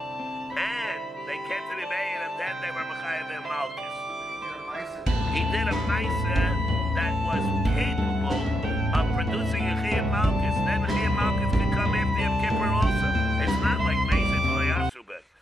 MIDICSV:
0, 0, Header, 1, 7, 480
1, 0, Start_track
1, 0, Tempo, 647948
1, 1831, Time_signature, 4, 2, 24, 8
1, 11033, End_track
2, 0, Start_track
2, 0, Title_t, "Violin"
2, 0, Program_c, 0, 40
2, 0, Note_on_c, 0, 81, 67
2, 374, Note_on_c, 0, 83, 62
2, 385, Note_off_c, 0, 81, 0
2, 852, Note_off_c, 0, 83, 0
2, 856, Note_on_c, 0, 83, 65
2, 1314, Note_off_c, 0, 83, 0
2, 1342, Note_on_c, 0, 81, 64
2, 1824, Note_on_c, 0, 79, 67
2, 1835, Note_off_c, 0, 81, 0
2, 2555, Note_on_c, 0, 84, 63
2, 2566, Note_off_c, 0, 79, 0
2, 2794, Note_on_c, 0, 86, 69
2, 2805, Note_off_c, 0, 84, 0
2, 3515, Note_off_c, 0, 86, 0
2, 3761, Note_on_c, 0, 81, 70
2, 4240, Note_on_c, 0, 83, 70
2, 4251, Note_off_c, 0, 81, 0
2, 4473, Note_off_c, 0, 83, 0
2, 4477, Note_on_c, 0, 83, 66
2, 4699, Note_off_c, 0, 83, 0
2, 4725, Note_on_c, 0, 83, 78
2, 5200, Note_on_c, 0, 81, 72
2, 5211, Note_off_c, 0, 83, 0
2, 5682, Note_on_c, 0, 78, 70
2, 5693, Note_off_c, 0, 81, 0
2, 6160, Note_on_c, 0, 76, 69
2, 6171, Note_off_c, 0, 78, 0
2, 6402, Note_on_c, 0, 79, 64
2, 6413, Note_off_c, 0, 76, 0
2, 6642, Note_on_c, 0, 78, 73
2, 6653, Note_off_c, 0, 79, 0
2, 6882, Note_on_c, 0, 76, 67
2, 6893, Note_off_c, 0, 78, 0
2, 7112, Note_on_c, 0, 78, 70
2, 7123, Note_off_c, 0, 76, 0
2, 7469, Note_off_c, 0, 78, 0
2, 7594, Note_on_c, 0, 81, 80
2, 8040, Note_off_c, 0, 81, 0
2, 8069, Note_on_c, 0, 83, 84
2, 8516, Note_off_c, 0, 83, 0
2, 8545, Note_on_c, 0, 83, 85
2, 9030, Note_on_c, 0, 81, 83
2, 9041, Note_off_c, 0, 83, 0
2, 9505, Note_off_c, 0, 81, 0
2, 9508, Note_on_c, 0, 79, 86
2, 9984, Note_on_c, 0, 83, 84
2, 9995, Note_off_c, 0, 79, 0
2, 10223, Note_on_c, 0, 84, 85
2, 10234, Note_off_c, 0, 83, 0
2, 10464, Note_on_c, 0, 86, 95
2, 10475, Note_off_c, 0, 84, 0
2, 10941, Note_off_c, 0, 86, 0
2, 10951, Note_on_c, 0, 78, 74
2, 11033, Note_off_c, 0, 78, 0
2, 11033, End_track
3, 0, Start_track
3, 0, Title_t, "Clean electric guitar"
3, 0, Program_c, 1, 27
3, 0, Note_on_c, 1, 74, 59
3, 384, Note_on_c, 1, 72, 51
3, 407, Note_off_c, 1, 74, 0
3, 623, Note_on_c, 1, 76, 49
3, 1108, Note_off_c, 1, 72, 0
3, 1108, Note_on_c, 1, 72, 45
3, 1345, Note_off_c, 1, 72, 0
3, 1348, Note_on_c, 1, 74, 50
3, 1370, Note_off_c, 1, 76, 0
3, 1828, Note_off_c, 1, 74, 0
3, 1831, Note_on_c, 1, 72, 63
3, 2064, Note_off_c, 1, 72, 0
3, 2073, Note_on_c, 1, 72, 50
3, 2553, Note_off_c, 1, 72, 0
3, 2556, Note_on_c, 1, 76, 52
3, 2795, Note_off_c, 1, 76, 0
3, 2798, Note_on_c, 1, 74, 56
3, 3273, Note_off_c, 1, 74, 0
3, 3276, Note_on_c, 1, 72, 53
3, 3514, Note_off_c, 1, 72, 0
3, 3517, Note_on_c, 1, 76, 52
3, 3753, Note_off_c, 1, 76, 0
3, 3755, Note_on_c, 1, 71, 67
3, 4233, Note_on_c, 1, 69, 64
3, 4255, Note_off_c, 1, 71, 0
3, 4476, Note_on_c, 1, 73, 57
3, 4951, Note_off_c, 1, 73, 0
3, 4954, Note_on_c, 1, 71, 53
3, 4976, Note_off_c, 1, 69, 0
3, 5193, Note_off_c, 1, 71, 0
3, 5196, Note_on_c, 1, 73, 64
3, 5671, Note_off_c, 1, 73, 0
3, 5674, Note_on_c, 1, 69, 76
3, 5903, Note_off_c, 1, 69, 0
3, 5911, Note_on_c, 1, 69, 61
3, 6391, Note_off_c, 1, 69, 0
3, 6394, Note_on_c, 1, 73, 66
3, 6628, Note_off_c, 1, 73, 0
3, 6631, Note_on_c, 1, 71, 70
3, 7106, Note_on_c, 1, 69, 62
3, 7109, Note_off_c, 1, 71, 0
3, 7347, Note_off_c, 1, 69, 0
3, 7348, Note_on_c, 1, 76, 58
3, 7581, Note_off_c, 1, 76, 0
3, 7584, Note_on_c, 1, 74, 80
3, 8060, Note_off_c, 1, 74, 0
3, 8062, Note_on_c, 1, 72, 72
3, 8304, Note_off_c, 1, 72, 0
3, 8307, Note_on_c, 1, 74, 69
3, 8781, Note_off_c, 1, 74, 0
3, 8784, Note_on_c, 1, 72, 61
3, 9023, Note_off_c, 1, 72, 0
3, 9026, Note_on_c, 1, 74, 68
3, 9500, Note_off_c, 1, 74, 0
3, 9502, Note_on_c, 1, 72, 82
3, 9734, Note_off_c, 1, 72, 0
3, 9743, Note_on_c, 1, 72, 67
3, 10215, Note_off_c, 1, 72, 0
3, 10218, Note_on_c, 1, 76, 71
3, 10455, Note_off_c, 1, 76, 0
3, 10458, Note_on_c, 1, 74, 73
3, 10937, Note_off_c, 1, 74, 0
3, 10940, Note_on_c, 1, 72, 69
3, 11033, Note_off_c, 1, 72, 0
3, 11033, End_track
4, 0, Start_track
4, 0, Title_t, "Clean electric guitar"
4, 0, Program_c, 2, 27
4, 0, Note_on_c, 2, 48, 47
4, 0, Note_on_c, 2, 64, 42
4, 144, Note_on_c, 2, 60, 48
4, 389, Note_off_c, 2, 64, 0
4, 389, Note_on_c, 2, 64, 45
4, 628, Note_on_c, 2, 72, 52
4, 867, Note_on_c, 2, 67, 48
4, 1108, Note_off_c, 2, 48, 0
4, 1108, Note_off_c, 2, 64, 0
4, 1111, Note_on_c, 2, 64, 43
4, 1342, Note_off_c, 2, 72, 0
4, 1349, Note_off_c, 2, 60, 0
4, 1351, Note_on_c, 2, 72, 51
4, 1585, Note_off_c, 2, 64, 0
4, 1594, Note_on_c, 2, 64, 40
4, 1833, Note_on_c, 2, 48, 50
4, 2072, Note_off_c, 2, 67, 0
4, 2074, Note_on_c, 2, 60, 50
4, 2303, Note_off_c, 2, 64, 0
4, 2312, Note_on_c, 2, 64, 43
4, 2546, Note_off_c, 2, 72, 0
4, 2555, Note_on_c, 2, 72, 51
4, 2796, Note_on_c, 2, 67, 52
4, 3026, Note_off_c, 2, 64, 0
4, 3035, Note_off_c, 2, 48, 0
4, 3035, Note_on_c, 2, 64, 44
4, 3267, Note_off_c, 2, 72, 0
4, 3276, Note_off_c, 2, 60, 0
4, 3276, Note_on_c, 2, 72, 52
4, 3507, Note_off_c, 2, 64, 0
4, 3516, Note_on_c, 2, 64, 41
4, 3756, Note_off_c, 2, 64, 0
4, 3756, Note_off_c, 2, 72, 0
4, 3757, Note_off_c, 2, 67, 0
4, 3757, Note_on_c, 2, 45, 54
4, 3995, Note_on_c, 2, 57, 55
4, 4236, Note_on_c, 2, 61, 51
4, 4472, Note_on_c, 2, 69, 59
4, 4716, Note_on_c, 2, 64, 56
4, 4945, Note_off_c, 2, 61, 0
4, 4954, Note_on_c, 2, 61, 49
4, 4956, Note_off_c, 2, 45, 0
4, 5188, Note_off_c, 2, 69, 0
4, 5194, Note_off_c, 2, 57, 0
4, 5197, Note_on_c, 2, 69, 62
4, 5428, Note_off_c, 2, 61, 0
4, 5436, Note_on_c, 2, 61, 52
4, 5673, Note_on_c, 2, 45, 55
4, 5915, Note_on_c, 2, 57, 56
4, 6145, Note_off_c, 2, 61, 0
4, 6154, Note_on_c, 2, 61, 55
4, 6387, Note_off_c, 2, 69, 0
4, 6395, Note_on_c, 2, 69, 63
4, 6627, Note_off_c, 2, 64, 0
4, 6630, Note_on_c, 2, 64, 59
4, 6864, Note_off_c, 2, 61, 0
4, 6870, Note_off_c, 2, 45, 0
4, 6873, Note_on_c, 2, 61, 53
4, 7100, Note_off_c, 2, 69, 0
4, 7109, Note_on_c, 2, 69, 62
4, 7110, Note_off_c, 2, 57, 0
4, 7342, Note_off_c, 2, 61, 0
4, 7351, Note_on_c, 2, 61, 52
4, 7584, Note_on_c, 2, 48, 62
4, 7587, Note_off_c, 2, 69, 0
4, 7589, Note_off_c, 2, 61, 0
4, 7826, Note_on_c, 2, 60, 61
4, 8068, Note_off_c, 2, 64, 0
4, 8068, Note_on_c, 2, 64, 55
4, 8305, Note_on_c, 2, 72, 70
4, 8545, Note_on_c, 2, 67, 63
4, 8774, Note_off_c, 2, 64, 0
4, 8781, Note_off_c, 2, 48, 0
4, 8783, Note_on_c, 2, 64, 59
4, 9016, Note_off_c, 2, 72, 0
4, 9022, Note_off_c, 2, 60, 0
4, 9025, Note_on_c, 2, 72, 65
4, 9254, Note_off_c, 2, 64, 0
4, 9263, Note_on_c, 2, 64, 54
4, 9501, Note_on_c, 2, 48, 65
4, 9741, Note_off_c, 2, 67, 0
4, 9741, Note_on_c, 2, 60, 63
4, 9971, Note_off_c, 2, 64, 0
4, 9980, Note_on_c, 2, 64, 56
4, 10211, Note_off_c, 2, 72, 0
4, 10220, Note_on_c, 2, 72, 66
4, 10458, Note_on_c, 2, 67, 67
4, 10690, Note_off_c, 2, 64, 0
4, 10699, Note_off_c, 2, 48, 0
4, 10699, Note_on_c, 2, 64, 59
4, 10928, Note_off_c, 2, 72, 0
4, 10937, Note_on_c, 2, 72, 72
4, 10939, Note_off_c, 2, 60, 0
4, 11033, Note_off_c, 2, 64, 0
4, 11033, Note_off_c, 2, 67, 0
4, 11033, Note_off_c, 2, 72, 0
4, 11033, End_track
5, 0, Start_track
5, 0, Title_t, "Harmonium"
5, 0, Program_c, 3, 20
5, 0, Note_on_c, 3, 50, 51
5, 0, Note_on_c, 3, 55, 47
5, 0, Note_on_c, 3, 64, 44
5, 0, Note_on_c, 3, 72, 58
5, 1813, Note_off_c, 3, 72, 0
5, 1827, Note_on_c, 3, 72, 60
5, 3726, Note_off_c, 3, 55, 0
5, 3727, Note_off_c, 3, 50, 0
5, 3727, Note_off_c, 3, 64, 0
5, 3734, Note_off_c, 3, 72, 0
5, 3751, Note_on_c, 3, 57, 57
5, 3751, Note_on_c, 3, 59, 54
5, 3755, Note_on_c, 3, 64, 66
5, 3757, Note_on_c, 3, 49, 57
5, 7556, Note_off_c, 3, 57, 0
5, 7556, Note_off_c, 3, 59, 0
5, 7559, Note_off_c, 3, 49, 0
5, 7590, Note_on_c, 3, 50, 71
5, 7590, Note_on_c, 3, 55, 62
5, 7590, Note_on_c, 3, 60, 60
5, 11033, Note_off_c, 3, 50, 0
5, 11033, Note_off_c, 3, 55, 0
5, 11033, Note_off_c, 3, 60, 0
5, 11033, Note_off_c, 3, 64, 0
5, 11033, End_track
6, 0, Start_track
6, 0, Title_t, "Fingered electric bass"
6, 0, Program_c, 4, 33
6, 3752, Note_on_c, 4, 33, 68
6, 3947, Note_off_c, 4, 33, 0
6, 3993, Note_on_c, 4, 33, 63
6, 4188, Note_off_c, 4, 33, 0
6, 4234, Note_on_c, 4, 33, 68
6, 4428, Note_off_c, 4, 33, 0
6, 4473, Note_on_c, 4, 33, 66
6, 4668, Note_off_c, 4, 33, 0
6, 4713, Note_on_c, 4, 33, 65
6, 4908, Note_off_c, 4, 33, 0
6, 4954, Note_on_c, 4, 33, 77
6, 5148, Note_off_c, 4, 33, 0
6, 5193, Note_on_c, 4, 33, 68
6, 5388, Note_off_c, 4, 33, 0
6, 5428, Note_on_c, 4, 43, 69
6, 5624, Note_off_c, 4, 43, 0
6, 5669, Note_on_c, 4, 33, 73
6, 5865, Note_off_c, 4, 33, 0
6, 5909, Note_on_c, 4, 43, 61
6, 6104, Note_off_c, 4, 43, 0
6, 6151, Note_on_c, 4, 33, 72
6, 6345, Note_off_c, 4, 33, 0
6, 6391, Note_on_c, 4, 33, 69
6, 6585, Note_off_c, 4, 33, 0
6, 6629, Note_on_c, 4, 33, 69
6, 6824, Note_off_c, 4, 33, 0
6, 6867, Note_on_c, 4, 45, 77
6, 7061, Note_off_c, 4, 45, 0
6, 7107, Note_on_c, 4, 45, 76
6, 7301, Note_off_c, 4, 45, 0
6, 7347, Note_on_c, 4, 37, 75
6, 7541, Note_off_c, 4, 37, 0
6, 7584, Note_on_c, 4, 36, 81
6, 7779, Note_off_c, 4, 36, 0
6, 7826, Note_on_c, 4, 36, 69
6, 8020, Note_off_c, 4, 36, 0
6, 8064, Note_on_c, 4, 36, 80
6, 8258, Note_off_c, 4, 36, 0
6, 8306, Note_on_c, 4, 36, 72
6, 8499, Note_off_c, 4, 36, 0
6, 8544, Note_on_c, 4, 36, 81
6, 8738, Note_off_c, 4, 36, 0
6, 8784, Note_on_c, 4, 36, 80
6, 8977, Note_off_c, 4, 36, 0
6, 9020, Note_on_c, 4, 36, 76
6, 9215, Note_off_c, 4, 36, 0
6, 9262, Note_on_c, 4, 45, 77
6, 9456, Note_off_c, 4, 45, 0
6, 9502, Note_on_c, 4, 36, 86
6, 9695, Note_off_c, 4, 36, 0
6, 9737, Note_on_c, 4, 45, 77
6, 9932, Note_off_c, 4, 45, 0
6, 9980, Note_on_c, 4, 36, 79
6, 10173, Note_off_c, 4, 36, 0
6, 10215, Note_on_c, 4, 36, 81
6, 10411, Note_off_c, 4, 36, 0
6, 10456, Note_on_c, 4, 36, 76
6, 10651, Note_off_c, 4, 36, 0
6, 10696, Note_on_c, 4, 48, 77
6, 10891, Note_off_c, 4, 48, 0
6, 10940, Note_on_c, 4, 48, 76
6, 11033, Note_off_c, 4, 48, 0
6, 11033, End_track
7, 0, Start_track
7, 0, Title_t, "Drums"
7, 3751, Note_on_c, 9, 43, 62
7, 3751, Note_on_c, 9, 49, 73
7, 3753, Note_on_c, 9, 36, 78
7, 3825, Note_off_c, 9, 43, 0
7, 3825, Note_off_c, 9, 49, 0
7, 3827, Note_off_c, 9, 36, 0
7, 3993, Note_on_c, 9, 43, 62
7, 4067, Note_off_c, 9, 43, 0
7, 4231, Note_on_c, 9, 38, 65
7, 4305, Note_off_c, 9, 38, 0
7, 4351, Note_on_c, 9, 43, 65
7, 4425, Note_off_c, 9, 43, 0
7, 4472, Note_on_c, 9, 47, 60
7, 4546, Note_off_c, 9, 47, 0
7, 4708, Note_on_c, 9, 43, 69
7, 4708, Note_on_c, 9, 47, 63
7, 4711, Note_on_c, 9, 36, 88
7, 4783, Note_off_c, 9, 43, 0
7, 4783, Note_off_c, 9, 47, 0
7, 4785, Note_off_c, 9, 36, 0
7, 4950, Note_on_c, 9, 43, 66
7, 5024, Note_off_c, 9, 43, 0
7, 5429, Note_on_c, 9, 43, 63
7, 5429, Note_on_c, 9, 47, 63
7, 5503, Note_off_c, 9, 43, 0
7, 5503, Note_off_c, 9, 47, 0
7, 5667, Note_on_c, 9, 43, 68
7, 5670, Note_on_c, 9, 36, 91
7, 5741, Note_off_c, 9, 43, 0
7, 5744, Note_off_c, 9, 36, 0
7, 5910, Note_on_c, 9, 43, 64
7, 5984, Note_off_c, 9, 43, 0
7, 6150, Note_on_c, 9, 38, 62
7, 6224, Note_off_c, 9, 38, 0
7, 6271, Note_on_c, 9, 43, 62
7, 6345, Note_off_c, 9, 43, 0
7, 6391, Note_on_c, 9, 47, 65
7, 6465, Note_off_c, 9, 47, 0
7, 6630, Note_on_c, 9, 36, 86
7, 6630, Note_on_c, 9, 43, 65
7, 6630, Note_on_c, 9, 47, 66
7, 6704, Note_off_c, 9, 36, 0
7, 6704, Note_off_c, 9, 43, 0
7, 6704, Note_off_c, 9, 47, 0
7, 6868, Note_on_c, 9, 43, 68
7, 6942, Note_off_c, 9, 43, 0
7, 7345, Note_on_c, 9, 43, 74
7, 7345, Note_on_c, 9, 47, 65
7, 7419, Note_off_c, 9, 43, 0
7, 7419, Note_off_c, 9, 47, 0
7, 7585, Note_on_c, 9, 36, 90
7, 7585, Note_on_c, 9, 43, 72
7, 7659, Note_off_c, 9, 36, 0
7, 7659, Note_off_c, 9, 43, 0
7, 7823, Note_on_c, 9, 43, 66
7, 7897, Note_off_c, 9, 43, 0
7, 8064, Note_on_c, 9, 38, 66
7, 8138, Note_off_c, 9, 38, 0
7, 8182, Note_on_c, 9, 43, 69
7, 8256, Note_off_c, 9, 43, 0
7, 8301, Note_on_c, 9, 47, 61
7, 8375, Note_off_c, 9, 47, 0
7, 8542, Note_on_c, 9, 43, 70
7, 8542, Note_on_c, 9, 47, 62
7, 8543, Note_on_c, 9, 36, 92
7, 8616, Note_off_c, 9, 43, 0
7, 8616, Note_off_c, 9, 47, 0
7, 8617, Note_off_c, 9, 36, 0
7, 8782, Note_on_c, 9, 43, 70
7, 8856, Note_off_c, 9, 43, 0
7, 9262, Note_on_c, 9, 43, 69
7, 9262, Note_on_c, 9, 47, 68
7, 9336, Note_off_c, 9, 43, 0
7, 9336, Note_off_c, 9, 47, 0
7, 9499, Note_on_c, 9, 43, 73
7, 9500, Note_on_c, 9, 36, 89
7, 9574, Note_off_c, 9, 36, 0
7, 9574, Note_off_c, 9, 43, 0
7, 9742, Note_on_c, 9, 43, 72
7, 9816, Note_off_c, 9, 43, 0
7, 9979, Note_on_c, 9, 38, 71
7, 10053, Note_off_c, 9, 38, 0
7, 10099, Note_on_c, 9, 43, 72
7, 10174, Note_off_c, 9, 43, 0
7, 10459, Note_on_c, 9, 36, 93
7, 10459, Note_on_c, 9, 43, 76
7, 10533, Note_off_c, 9, 36, 0
7, 10533, Note_off_c, 9, 43, 0
7, 10699, Note_on_c, 9, 43, 72
7, 10773, Note_off_c, 9, 43, 0
7, 11033, End_track
0, 0, End_of_file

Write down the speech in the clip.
and they came to be made, and then they were Machayev and Malchus. But he did a Maisa that could He did a Maisa that was capable of producing a Chi of Malchus. Then the Chi of Malchus can come after Yom Kippur also. It's not like Mason V'layasubet.